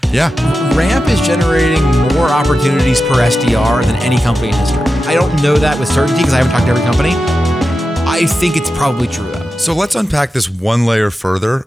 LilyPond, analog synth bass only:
\new Staff \with { instrumentName = "Analog synth bass" } { \clef bass \time 4/4 \key b \dorian \tempo 4 = 87 b,,8 b,,8 b,,8 b,,8 b,,8 b,,8 b,,8 b,,8 | b,,8 b,,8 b,,8 b,,8 b,,8 b,,8 b,,8 b,,8 | e,8 e,8 e,8 e,8 e,8 e,8 e,8 e,8 | e,8 e,8 e,8 e,8 e,8 e,8 e,8 e,8 | }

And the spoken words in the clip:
Yeah. Ramp is generating more opportunities per SDR than any company in history. I don't know that with certainty because I haven't talked to every company. I think it's probably true though. So let's unpack this one layer further.